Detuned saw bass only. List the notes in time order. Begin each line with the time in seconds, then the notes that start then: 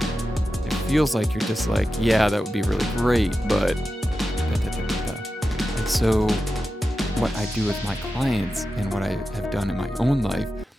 Already playing: D#1
0.71 F#1
1.59 A#1
1.76 D#1
2.63 D#1
3.51 F#1
4.03 F#1
4.38 D#2
4.55 D#1
5.42 D#1
6.30 F#1
6.99 F#1
7.34 D#1